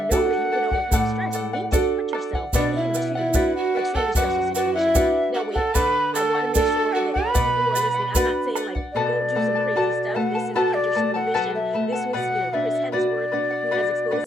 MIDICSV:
0, 0, Header, 1, 7, 480
1, 0, Start_track
1, 0, Tempo, 804290
1, 1515, Time_signature, 4, 2, 24, 8
1, 4389, Tempo, 793651
1, 8555, End_track
2, 0, Start_track
2, 0, Title_t, "Quena"
2, 0, Program_c, 0, 77
2, 0, Note_on_c, 0, 76, 87
2, 66, Note_on_c, 0, 78, 99
2, 75, Note_off_c, 0, 76, 0
2, 1032, Note_off_c, 0, 78, 0
2, 1525, Note_on_c, 0, 74, 74
2, 1632, Note_off_c, 0, 74, 0
2, 1643, Note_on_c, 0, 76, 71
2, 1863, Note_off_c, 0, 76, 0
2, 1880, Note_on_c, 0, 76, 77
2, 2101, Note_off_c, 0, 76, 0
2, 2118, Note_on_c, 0, 78, 83
2, 2358, Note_on_c, 0, 81, 94
2, 2367, Note_off_c, 0, 78, 0
2, 2472, Note_off_c, 0, 81, 0
2, 2476, Note_on_c, 0, 78, 96
2, 2699, Note_off_c, 0, 78, 0
2, 2711, Note_on_c, 0, 78, 84
2, 2825, Note_off_c, 0, 78, 0
2, 2829, Note_on_c, 0, 76, 98
2, 3167, Note_off_c, 0, 76, 0
2, 3194, Note_on_c, 0, 78, 89
2, 3230, Note_off_c, 0, 78, 0
2, 3311, Note_on_c, 0, 81, 98
2, 3430, Note_on_c, 0, 83, 111
2, 3439, Note_off_c, 0, 81, 0
2, 3662, Note_off_c, 0, 83, 0
2, 3665, Note_on_c, 0, 81, 99
2, 3890, Note_off_c, 0, 81, 0
2, 3908, Note_on_c, 0, 81, 111
2, 4135, Note_on_c, 0, 78, 92
2, 4144, Note_off_c, 0, 81, 0
2, 4253, Note_off_c, 0, 78, 0
2, 4256, Note_on_c, 0, 83, 104
2, 5081, Note_off_c, 0, 83, 0
2, 5337, Note_on_c, 0, 74, 92
2, 6080, Note_on_c, 0, 78, 88
2, 6089, Note_off_c, 0, 74, 0
2, 6314, Note_off_c, 0, 78, 0
2, 6317, Note_on_c, 0, 83, 97
2, 6342, Note_on_c, 0, 81, 105
2, 6348, Note_off_c, 0, 83, 0
2, 6435, Note_on_c, 0, 74, 93
2, 6444, Note_off_c, 0, 81, 0
2, 6675, Note_off_c, 0, 74, 0
2, 6685, Note_on_c, 0, 78, 82
2, 6904, Note_off_c, 0, 78, 0
2, 6927, Note_on_c, 0, 76, 78
2, 7144, Note_off_c, 0, 76, 0
2, 7160, Note_on_c, 0, 78, 84
2, 7269, Note_off_c, 0, 78, 0
2, 7286, Note_on_c, 0, 78, 97
2, 7522, Note_on_c, 0, 76, 86
2, 7531, Note_off_c, 0, 78, 0
2, 7752, Note_off_c, 0, 76, 0
2, 7756, Note_on_c, 0, 74, 88
2, 8555, Note_off_c, 0, 74, 0
2, 8555, End_track
3, 0, Start_track
3, 0, Title_t, "Charango"
3, 0, Program_c, 1, 24
3, 0, Note_on_c, 1, 74, 41
3, 0, Note_on_c, 1, 78, 50
3, 67, Note_off_c, 1, 74, 0
3, 71, Note_off_c, 1, 78, 0
3, 72, Note_on_c, 1, 69, 73
3, 74, Note_on_c, 1, 74, 66
3, 78, Note_on_c, 1, 78, 67
3, 302, Note_off_c, 1, 69, 0
3, 307, Note_off_c, 1, 74, 0
3, 309, Note_on_c, 1, 69, 60
3, 310, Note_off_c, 1, 78, 0
3, 314, Note_on_c, 1, 74, 58
3, 318, Note_on_c, 1, 78, 64
3, 428, Note_off_c, 1, 78, 0
3, 431, Note_off_c, 1, 69, 0
3, 433, Note_off_c, 1, 74, 0
3, 435, Note_on_c, 1, 78, 48
3, 444, Note_on_c, 1, 74, 44
3, 550, Note_off_c, 1, 74, 0
3, 550, Note_off_c, 1, 78, 0
3, 556, Note_on_c, 1, 69, 82
3, 558, Note_on_c, 1, 74, 78
3, 558, Note_on_c, 1, 78, 84
3, 791, Note_off_c, 1, 69, 0
3, 794, Note_off_c, 1, 74, 0
3, 796, Note_off_c, 1, 78, 0
3, 798, Note_on_c, 1, 69, 64
3, 802, Note_on_c, 1, 74, 65
3, 806, Note_on_c, 1, 78, 75
3, 907, Note_off_c, 1, 78, 0
3, 913, Note_off_c, 1, 74, 0
3, 914, Note_on_c, 1, 78, 62
3, 916, Note_off_c, 1, 69, 0
3, 921, Note_on_c, 1, 74, 51
3, 1021, Note_off_c, 1, 74, 0
3, 1025, Note_off_c, 1, 78, 0
3, 1026, Note_on_c, 1, 69, 87
3, 1029, Note_on_c, 1, 74, 95
3, 1032, Note_on_c, 1, 78, 94
3, 1266, Note_off_c, 1, 69, 0
3, 1272, Note_off_c, 1, 74, 0
3, 1273, Note_on_c, 1, 69, 55
3, 1274, Note_off_c, 1, 78, 0
3, 1279, Note_on_c, 1, 74, 68
3, 1282, Note_on_c, 1, 78, 63
3, 1394, Note_off_c, 1, 69, 0
3, 1394, Note_off_c, 1, 78, 0
3, 1397, Note_off_c, 1, 74, 0
3, 1401, Note_on_c, 1, 78, 53
3, 1407, Note_on_c, 1, 74, 39
3, 1513, Note_off_c, 1, 74, 0
3, 1516, Note_off_c, 1, 78, 0
3, 1517, Note_on_c, 1, 71, 77
3, 1520, Note_on_c, 1, 74, 84
3, 1523, Note_on_c, 1, 78, 94
3, 1751, Note_off_c, 1, 71, 0
3, 1756, Note_off_c, 1, 74, 0
3, 1758, Note_on_c, 1, 71, 57
3, 1760, Note_off_c, 1, 78, 0
3, 1764, Note_on_c, 1, 74, 57
3, 1769, Note_on_c, 1, 78, 56
3, 1874, Note_off_c, 1, 78, 0
3, 1877, Note_off_c, 1, 71, 0
3, 1880, Note_off_c, 1, 74, 0
3, 1881, Note_on_c, 1, 78, 53
3, 1893, Note_on_c, 1, 74, 41
3, 1991, Note_off_c, 1, 74, 0
3, 1996, Note_on_c, 1, 71, 69
3, 1998, Note_on_c, 1, 74, 77
3, 1999, Note_off_c, 1, 78, 0
3, 2005, Note_on_c, 1, 78, 74
3, 2230, Note_off_c, 1, 71, 0
3, 2237, Note_off_c, 1, 74, 0
3, 2237, Note_on_c, 1, 71, 61
3, 2240, Note_off_c, 1, 78, 0
3, 2244, Note_on_c, 1, 74, 60
3, 2249, Note_on_c, 1, 78, 67
3, 2357, Note_off_c, 1, 71, 0
3, 2360, Note_off_c, 1, 74, 0
3, 2362, Note_off_c, 1, 78, 0
3, 2369, Note_on_c, 1, 78, 55
3, 2378, Note_on_c, 1, 74, 42
3, 2479, Note_off_c, 1, 74, 0
3, 2481, Note_off_c, 1, 78, 0
3, 2483, Note_on_c, 1, 71, 81
3, 2487, Note_on_c, 1, 74, 79
3, 2488, Note_on_c, 1, 78, 99
3, 2714, Note_off_c, 1, 71, 0
3, 2719, Note_off_c, 1, 74, 0
3, 2721, Note_on_c, 1, 71, 60
3, 2722, Note_off_c, 1, 78, 0
3, 2726, Note_on_c, 1, 74, 63
3, 2730, Note_on_c, 1, 78, 60
3, 2831, Note_off_c, 1, 78, 0
3, 2838, Note_off_c, 1, 71, 0
3, 2838, Note_on_c, 1, 78, 60
3, 2840, Note_off_c, 1, 74, 0
3, 2849, Note_on_c, 1, 74, 45
3, 2949, Note_off_c, 1, 74, 0
3, 2951, Note_off_c, 1, 78, 0
3, 2955, Note_on_c, 1, 71, 86
3, 2956, Note_on_c, 1, 74, 81
3, 2958, Note_on_c, 1, 78, 97
3, 3186, Note_off_c, 1, 71, 0
3, 3190, Note_off_c, 1, 74, 0
3, 3193, Note_off_c, 1, 78, 0
3, 3193, Note_on_c, 1, 71, 55
3, 3197, Note_on_c, 1, 74, 55
3, 3201, Note_on_c, 1, 78, 68
3, 3308, Note_off_c, 1, 78, 0
3, 3313, Note_off_c, 1, 71, 0
3, 3313, Note_off_c, 1, 74, 0
3, 3315, Note_on_c, 1, 78, 58
3, 3320, Note_on_c, 1, 74, 43
3, 3424, Note_off_c, 1, 74, 0
3, 3427, Note_off_c, 1, 78, 0
3, 3427, Note_on_c, 1, 69, 80
3, 3431, Note_on_c, 1, 74, 78
3, 3434, Note_on_c, 1, 78, 78
3, 3656, Note_off_c, 1, 69, 0
3, 3662, Note_off_c, 1, 74, 0
3, 3663, Note_on_c, 1, 69, 56
3, 3668, Note_off_c, 1, 78, 0
3, 3670, Note_on_c, 1, 74, 64
3, 3675, Note_on_c, 1, 78, 66
3, 3780, Note_off_c, 1, 78, 0
3, 3786, Note_off_c, 1, 74, 0
3, 3787, Note_off_c, 1, 69, 0
3, 3788, Note_on_c, 1, 78, 48
3, 3793, Note_on_c, 1, 74, 40
3, 3909, Note_off_c, 1, 78, 0
3, 3910, Note_off_c, 1, 74, 0
3, 3913, Note_on_c, 1, 69, 66
3, 3918, Note_on_c, 1, 74, 79
3, 3920, Note_on_c, 1, 78, 75
3, 4147, Note_off_c, 1, 69, 0
3, 4152, Note_off_c, 1, 74, 0
3, 4154, Note_off_c, 1, 78, 0
3, 4154, Note_on_c, 1, 69, 54
3, 4159, Note_on_c, 1, 74, 63
3, 4161, Note_on_c, 1, 78, 63
3, 4261, Note_off_c, 1, 78, 0
3, 4268, Note_on_c, 1, 78, 54
3, 4270, Note_off_c, 1, 74, 0
3, 4271, Note_off_c, 1, 69, 0
3, 4277, Note_on_c, 1, 74, 41
3, 4376, Note_off_c, 1, 74, 0
3, 4377, Note_off_c, 1, 78, 0
3, 4380, Note_on_c, 1, 71, 84
3, 4383, Note_on_c, 1, 74, 82
3, 4384, Note_on_c, 1, 78, 83
3, 4613, Note_off_c, 1, 71, 0
3, 4620, Note_off_c, 1, 74, 0
3, 4620, Note_on_c, 1, 71, 53
3, 4622, Note_off_c, 1, 78, 0
3, 4627, Note_on_c, 1, 74, 57
3, 4629, Note_on_c, 1, 78, 62
3, 4736, Note_off_c, 1, 78, 0
3, 4743, Note_on_c, 1, 78, 57
3, 4745, Note_off_c, 1, 71, 0
3, 4745, Note_off_c, 1, 74, 0
3, 4752, Note_on_c, 1, 74, 45
3, 4867, Note_off_c, 1, 78, 0
3, 4872, Note_off_c, 1, 74, 0
3, 4873, Note_on_c, 1, 71, 94
3, 4878, Note_on_c, 1, 74, 98
3, 4879, Note_on_c, 1, 78, 85
3, 5105, Note_off_c, 1, 71, 0
3, 5110, Note_off_c, 1, 74, 0
3, 5113, Note_on_c, 1, 71, 55
3, 5116, Note_off_c, 1, 78, 0
3, 5118, Note_on_c, 1, 74, 61
3, 5122, Note_on_c, 1, 78, 64
3, 5225, Note_off_c, 1, 78, 0
3, 5232, Note_on_c, 1, 78, 63
3, 5233, Note_off_c, 1, 71, 0
3, 5234, Note_off_c, 1, 74, 0
3, 5241, Note_on_c, 1, 74, 45
3, 5350, Note_off_c, 1, 74, 0
3, 5351, Note_off_c, 1, 78, 0
3, 5357, Note_on_c, 1, 74, 68
3, 5358, Note_on_c, 1, 71, 77
3, 5359, Note_on_c, 1, 78, 74
3, 5361, Note_on_c, 1, 69, 75
3, 5363, Note_on_c, 1, 81, 79
3, 5589, Note_off_c, 1, 78, 0
3, 5594, Note_off_c, 1, 69, 0
3, 5595, Note_off_c, 1, 71, 0
3, 5596, Note_off_c, 1, 74, 0
3, 5597, Note_on_c, 1, 78, 49
3, 5599, Note_off_c, 1, 81, 0
3, 5601, Note_on_c, 1, 69, 51
3, 5602, Note_on_c, 1, 71, 49
3, 5606, Note_on_c, 1, 81, 56
3, 5711, Note_off_c, 1, 81, 0
3, 5715, Note_off_c, 1, 78, 0
3, 5717, Note_off_c, 1, 69, 0
3, 5718, Note_off_c, 1, 71, 0
3, 5719, Note_on_c, 1, 81, 47
3, 5724, Note_on_c, 1, 69, 41
3, 5729, Note_on_c, 1, 71, 37
3, 5837, Note_off_c, 1, 81, 0
3, 5839, Note_off_c, 1, 69, 0
3, 5839, Note_off_c, 1, 71, 0
3, 5842, Note_on_c, 1, 74, 61
3, 5846, Note_on_c, 1, 71, 59
3, 5846, Note_on_c, 1, 78, 64
3, 5848, Note_on_c, 1, 69, 65
3, 5849, Note_on_c, 1, 81, 75
3, 6071, Note_off_c, 1, 78, 0
3, 6076, Note_off_c, 1, 71, 0
3, 6078, Note_on_c, 1, 78, 47
3, 6079, Note_off_c, 1, 69, 0
3, 6079, Note_off_c, 1, 74, 0
3, 6079, Note_off_c, 1, 81, 0
3, 6084, Note_on_c, 1, 71, 57
3, 6086, Note_on_c, 1, 81, 57
3, 6087, Note_on_c, 1, 69, 54
3, 6192, Note_off_c, 1, 81, 0
3, 6197, Note_off_c, 1, 78, 0
3, 6198, Note_off_c, 1, 69, 0
3, 6199, Note_off_c, 1, 71, 0
3, 6199, Note_on_c, 1, 81, 52
3, 6205, Note_on_c, 1, 69, 45
3, 6209, Note_on_c, 1, 71, 42
3, 6317, Note_off_c, 1, 81, 0
3, 6318, Note_off_c, 1, 69, 0
3, 6320, Note_off_c, 1, 71, 0
3, 6324, Note_on_c, 1, 74, 66
3, 6325, Note_on_c, 1, 69, 85
3, 6325, Note_on_c, 1, 78, 76
3, 6328, Note_on_c, 1, 71, 83
3, 6330, Note_on_c, 1, 81, 80
3, 6556, Note_off_c, 1, 71, 0
3, 6556, Note_off_c, 1, 78, 0
3, 6560, Note_off_c, 1, 74, 0
3, 6561, Note_off_c, 1, 69, 0
3, 6563, Note_off_c, 1, 81, 0
3, 6563, Note_on_c, 1, 78, 51
3, 6564, Note_on_c, 1, 71, 52
3, 6568, Note_on_c, 1, 69, 56
3, 6571, Note_on_c, 1, 81, 62
3, 6671, Note_off_c, 1, 81, 0
3, 6676, Note_off_c, 1, 69, 0
3, 6677, Note_off_c, 1, 71, 0
3, 6678, Note_on_c, 1, 81, 51
3, 6679, Note_off_c, 1, 78, 0
3, 6683, Note_on_c, 1, 69, 50
3, 6684, Note_on_c, 1, 71, 40
3, 6795, Note_off_c, 1, 69, 0
3, 6796, Note_off_c, 1, 71, 0
3, 6797, Note_off_c, 1, 81, 0
3, 6799, Note_on_c, 1, 74, 76
3, 6799, Note_on_c, 1, 78, 75
3, 6802, Note_on_c, 1, 69, 85
3, 6803, Note_on_c, 1, 71, 80
3, 6803, Note_on_c, 1, 81, 85
3, 7029, Note_off_c, 1, 78, 0
3, 7036, Note_off_c, 1, 71, 0
3, 7037, Note_off_c, 1, 74, 0
3, 7037, Note_on_c, 1, 78, 49
3, 7039, Note_off_c, 1, 69, 0
3, 7039, Note_off_c, 1, 81, 0
3, 7043, Note_on_c, 1, 71, 53
3, 7046, Note_on_c, 1, 69, 51
3, 7049, Note_on_c, 1, 81, 55
3, 7145, Note_off_c, 1, 81, 0
3, 7152, Note_off_c, 1, 69, 0
3, 7153, Note_on_c, 1, 81, 51
3, 7155, Note_off_c, 1, 71, 0
3, 7156, Note_off_c, 1, 78, 0
3, 7159, Note_on_c, 1, 69, 51
3, 7162, Note_on_c, 1, 71, 36
3, 7272, Note_off_c, 1, 71, 0
3, 7274, Note_off_c, 1, 81, 0
3, 7277, Note_off_c, 1, 69, 0
3, 7279, Note_on_c, 1, 71, 80
3, 7283, Note_on_c, 1, 78, 83
3, 7285, Note_on_c, 1, 74, 77
3, 7512, Note_off_c, 1, 71, 0
3, 7516, Note_off_c, 1, 74, 0
3, 7518, Note_off_c, 1, 78, 0
3, 7519, Note_on_c, 1, 71, 48
3, 7523, Note_on_c, 1, 74, 49
3, 7525, Note_on_c, 1, 78, 52
3, 7633, Note_off_c, 1, 78, 0
3, 7636, Note_off_c, 1, 71, 0
3, 7638, Note_off_c, 1, 74, 0
3, 7640, Note_on_c, 1, 78, 50
3, 7648, Note_on_c, 1, 74, 39
3, 7754, Note_off_c, 1, 74, 0
3, 7755, Note_off_c, 1, 78, 0
3, 7756, Note_on_c, 1, 71, 68
3, 7761, Note_on_c, 1, 74, 64
3, 7762, Note_on_c, 1, 78, 67
3, 7988, Note_off_c, 1, 71, 0
3, 7992, Note_off_c, 1, 74, 0
3, 7995, Note_on_c, 1, 71, 52
3, 7997, Note_off_c, 1, 78, 0
3, 7999, Note_on_c, 1, 74, 57
3, 8005, Note_on_c, 1, 78, 59
3, 8102, Note_off_c, 1, 78, 0
3, 8109, Note_on_c, 1, 78, 54
3, 8113, Note_off_c, 1, 71, 0
3, 8115, Note_off_c, 1, 74, 0
3, 8122, Note_on_c, 1, 74, 38
3, 8230, Note_off_c, 1, 74, 0
3, 8230, Note_off_c, 1, 78, 0
3, 8235, Note_on_c, 1, 71, 78
3, 8238, Note_on_c, 1, 74, 75
3, 8239, Note_on_c, 1, 78, 77
3, 8467, Note_off_c, 1, 71, 0
3, 8469, Note_off_c, 1, 74, 0
3, 8474, Note_off_c, 1, 78, 0
3, 8474, Note_on_c, 1, 71, 51
3, 8476, Note_on_c, 1, 74, 64
3, 8483, Note_on_c, 1, 78, 68
3, 8555, Note_off_c, 1, 71, 0
3, 8555, Note_off_c, 1, 74, 0
3, 8555, Note_off_c, 1, 78, 0
3, 8555, End_track
4, 0, Start_track
4, 0, Title_t, "Pan flute"
4, 0, Program_c, 2, 75
4, 1528, Note_on_c, 2, 62, 72
4, 1634, Note_off_c, 2, 62, 0
4, 1648, Note_on_c, 2, 64, 66
4, 1866, Note_off_c, 2, 64, 0
4, 1889, Note_on_c, 2, 64, 74
4, 2106, Note_off_c, 2, 64, 0
4, 2128, Note_on_c, 2, 66, 76
4, 2353, Note_on_c, 2, 69, 67
4, 2362, Note_off_c, 2, 66, 0
4, 2474, Note_off_c, 2, 69, 0
4, 2478, Note_on_c, 2, 66, 88
4, 2700, Note_off_c, 2, 66, 0
4, 2715, Note_on_c, 2, 66, 73
4, 2827, Note_off_c, 2, 66, 0
4, 2843, Note_on_c, 2, 64, 81
4, 3048, Note_off_c, 2, 64, 0
4, 3187, Note_on_c, 2, 66, 76
4, 3223, Note_off_c, 2, 66, 0
4, 3299, Note_on_c, 2, 69, 80
4, 3423, Note_on_c, 2, 71, 90
4, 3432, Note_off_c, 2, 69, 0
4, 3664, Note_off_c, 2, 71, 0
4, 3668, Note_on_c, 2, 69, 80
4, 3892, Note_off_c, 2, 69, 0
4, 3915, Note_on_c, 2, 69, 95
4, 4144, Note_on_c, 2, 66, 76
4, 4153, Note_off_c, 2, 69, 0
4, 4266, Note_off_c, 2, 66, 0
4, 4272, Note_on_c, 2, 71, 81
4, 5089, Note_off_c, 2, 71, 0
4, 8555, End_track
5, 0, Start_track
5, 0, Title_t, "Nylon-string guitar"
5, 0, Program_c, 3, 24
5, 64, Note_on_c, 3, 62, 49
5, 67, Note_on_c, 3, 66, 48
5, 69, Note_on_c, 3, 69, 58
5, 452, Note_off_c, 3, 62, 0
5, 454, Note_off_c, 3, 66, 0
5, 456, Note_off_c, 3, 69, 0
5, 544, Note_on_c, 3, 45, 59
5, 1016, Note_off_c, 3, 45, 0
5, 1029, Note_on_c, 3, 62, 51
5, 1032, Note_on_c, 3, 66, 42
5, 1038, Note_on_c, 3, 69, 56
5, 1416, Note_off_c, 3, 62, 0
5, 1418, Note_off_c, 3, 66, 0
5, 1422, Note_off_c, 3, 69, 0
5, 1512, Note_on_c, 3, 47, 73
5, 1980, Note_off_c, 3, 47, 0
5, 1995, Note_on_c, 3, 62, 50
5, 1997, Note_on_c, 3, 66, 44
5, 2001, Note_on_c, 3, 71, 57
5, 2379, Note_off_c, 3, 62, 0
5, 2381, Note_off_c, 3, 66, 0
5, 2383, Note_off_c, 3, 71, 0
5, 2479, Note_on_c, 3, 42, 63
5, 2942, Note_off_c, 3, 42, 0
5, 2953, Note_on_c, 3, 62, 51
5, 2955, Note_on_c, 3, 66, 45
5, 2959, Note_on_c, 3, 71, 56
5, 3336, Note_off_c, 3, 62, 0
5, 3338, Note_off_c, 3, 66, 0
5, 3340, Note_off_c, 3, 71, 0
5, 3434, Note_on_c, 3, 50, 63
5, 3897, Note_off_c, 3, 50, 0
5, 3908, Note_on_c, 3, 62, 51
5, 3911, Note_on_c, 3, 66, 45
5, 3914, Note_on_c, 3, 69, 58
5, 4291, Note_off_c, 3, 62, 0
5, 4293, Note_off_c, 3, 66, 0
5, 4293, Note_off_c, 3, 69, 0
5, 4386, Note_on_c, 3, 47, 60
5, 4855, Note_off_c, 3, 47, 0
5, 4870, Note_on_c, 3, 62, 43
5, 4876, Note_on_c, 3, 66, 40
5, 4876, Note_on_c, 3, 71, 52
5, 5256, Note_off_c, 3, 62, 0
5, 5259, Note_off_c, 3, 71, 0
5, 5260, Note_off_c, 3, 66, 0
5, 5352, Note_on_c, 3, 47, 58
5, 5600, Note_on_c, 3, 57, 52
5, 5830, Note_off_c, 3, 57, 0
5, 5841, Note_on_c, 3, 66, 48
5, 6071, Note_off_c, 3, 66, 0
5, 6084, Note_on_c, 3, 57, 53
5, 6313, Note_off_c, 3, 57, 0
5, 6325, Note_on_c, 3, 66, 54
5, 6553, Note_off_c, 3, 66, 0
5, 6567, Note_on_c, 3, 57, 52
5, 6794, Note_off_c, 3, 57, 0
5, 6808, Note_on_c, 3, 54, 48
5, 7035, Note_off_c, 3, 54, 0
5, 7045, Note_on_c, 3, 57, 53
5, 7250, Note_off_c, 3, 47, 0
5, 7272, Note_off_c, 3, 57, 0
5, 7285, Note_on_c, 3, 47, 61
5, 7530, Note_on_c, 3, 62, 51
5, 7754, Note_off_c, 3, 62, 0
5, 7767, Note_on_c, 3, 66, 53
5, 7992, Note_off_c, 3, 66, 0
5, 8005, Note_on_c, 3, 62, 54
5, 8231, Note_off_c, 3, 62, 0
5, 8245, Note_on_c, 3, 66, 52
5, 8470, Note_off_c, 3, 66, 0
5, 8485, Note_on_c, 3, 62, 52
5, 8555, Note_off_c, 3, 47, 0
5, 8555, Note_off_c, 3, 62, 0
5, 8555, End_track
6, 0, Start_track
6, 0, Title_t, "Bombo"
6, 66, Note_on_c, 9, 43, 64
6, 126, Note_off_c, 9, 43, 0
6, 426, Note_on_c, 9, 43, 62
6, 486, Note_off_c, 9, 43, 0
6, 547, Note_on_c, 9, 43, 81
6, 607, Note_off_c, 9, 43, 0
6, 1029, Note_on_c, 9, 43, 76
6, 1089, Note_off_c, 9, 43, 0
6, 1271, Note_on_c, 9, 37, 48
6, 1331, Note_off_c, 9, 37, 0
6, 1391, Note_on_c, 9, 43, 55
6, 1451, Note_off_c, 9, 43, 0
6, 1509, Note_on_c, 9, 43, 70
6, 1569, Note_off_c, 9, 43, 0
6, 1995, Note_on_c, 9, 43, 74
6, 2054, Note_off_c, 9, 43, 0
6, 2358, Note_on_c, 9, 43, 56
6, 2417, Note_off_c, 9, 43, 0
6, 2477, Note_on_c, 9, 43, 74
6, 2536, Note_off_c, 9, 43, 0
6, 2954, Note_on_c, 9, 43, 78
6, 3014, Note_off_c, 9, 43, 0
6, 3317, Note_on_c, 9, 43, 55
6, 3377, Note_off_c, 9, 43, 0
6, 3433, Note_on_c, 9, 43, 73
6, 3493, Note_off_c, 9, 43, 0
6, 3913, Note_on_c, 9, 43, 71
6, 3972, Note_off_c, 9, 43, 0
6, 4272, Note_on_c, 9, 43, 58
6, 4332, Note_off_c, 9, 43, 0
6, 4388, Note_on_c, 9, 43, 80
6, 4448, Note_off_c, 9, 43, 0
6, 4869, Note_on_c, 9, 43, 74
6, 4930, Note_off_c, 9, 43, 0
6, 5115, Note_on_c, 9, 37, 51
6, 5176, Note_off_c, 9, 37, 0
6, 5237, Note_on_c, 9, 43, 56
6, 5298, Note_off_c, 9, 43, 0
6, 8555, End_track
7, 0, Start_track
7, 0, Title_t, "Drums"
7, 68, Note_on_c, 9, 82, 91
7, 128, Note_off_c, 9, 82, 0
7, 549, Note_on_c, 9, 82, 103
7, 609, Note_off_c, 9, 82, 0
7, 791, Note_on_c, 9, 82, 72
7, 851, Note_off_c, 9, 82, 0
7, 1034, Note_on_c, 9, 82, 94
7, 1094, Note_off_c, 9, 82, 0
7, 1512, Note_on_c, 9, 82, 91
7, 1572, Note_off_c, 9, 82, 0
7, 1757, Note_on_c, 9, 82, 78
7, 1816, Note_off_c, 9, 82, 0
7, 1991, Note_on_c, 9, 82, 94
7, 2051, Note_off_c, 9, 82, 0
7, 2480, Note_on_c, 9, 82, 98
7, 2540, Note_off_c, 9, 82, 0
7, 2715, Note_on_c, 9, 82, 79
7, 2774, Note_off_c, 9, 82, 0
7, 2954, Note_on_c, 9, 82, 100
7, 3014, Note_off_c, 9, 82, 0
7, 3432, Note_on_c, 9, 82, 116
7, 3492, Note_off_c, 9, 82, 0
7, 3672, Note_on_c, 9, 82, 78
7, 3732, Note_off_c, 9, 82, 0
7, 3908, Note_on_c, 9, 82, 96
7, 3968, Note_off_c, 9, 82, 0
7, 4386, Note_on_c, 9, 82, 109
7, 4447, Note_off_c, 9, 82, 0
7, 4632, Note_on_c, 9, 82, 74
7, 4693, Note_off_c, 9, 82, 0
7, 4871, Note_on_c, 9, 82, 100
7, 4931, Note_off_c, 9, 82, 0
7, 5119, Note_on_c, 9, 82, 68
7, 5180, Note_off_c, 9, 82, 0
7, 8555, End_track
0, 0, End_of_file